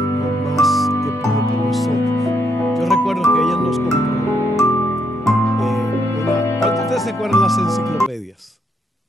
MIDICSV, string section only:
0, 0, Header, 1, 2, 480
1, 0, Start_track
1, 0, Key_signature, 0, "minor"
1, 0, Tempo, 671141
1, 892, Time_signature, 3, 2, 24, 8
1, 4241, Tempo, 685714
1, 5734, End_track
2, 0, Start_track
2, 0, Title_t, "String section"
2, 0, Program_c, 0, 48
2, 0, Note_on_c, 0, 43, 78
2, 0, Note_on_c, 0, 50, 73
2, 0, Note_on_c, 0, 59, 82
2, 873, Note_off_c, 0, 50, 0
2, 874, Note_off_c, 0, 43, 0
2, 887, Note_on_c, 0, 45, 76
2, 887, Note_on_c, 0, 52, 67
2, 2295, Note_off_c, 0, 59, 0
2, 2308, Note_off_c, 0, 45, 0
2, 2308, Note_off_c, 0, 52, 0
2, 2321, Note_on_c, 0, 50, 70
2, 2324, Note_on_c, 0, 40, 79
2, 2325, Note_on_c, 0, 56, 84
2, 3741, Note_off_c, 0, 50, 0
2, 3742, Note_off_c, 0, 40, 0
2, 3743, Note_off_c, 0, 56, 0
2, 3756, Note_on_c, 0, 45, 76
2, 3758, Note_on_c, 0, 52, 72
2, 3759, Note_on_c, 0, 60, 85
2, 5187, Note_off_c, 0, 45, 0
2, 5188, Note_off_c, 0, 52, 0
2, 5188, Note_off_c, 0, 60, 0
2, 5204, Note_on_c, 0, 45, 69
2, 5206, Note_on_c, 0, 55, 68
2, 5207, Note_on_c, 0, 60, 77
2, 5734, Note_off_c, 0, 45, 0
2, 5734, Note_off_c, 0, 55, 0
2, 5734, Note_off_c, 0, 60, 0
2, 5734, End_track
0, 0, End_of_file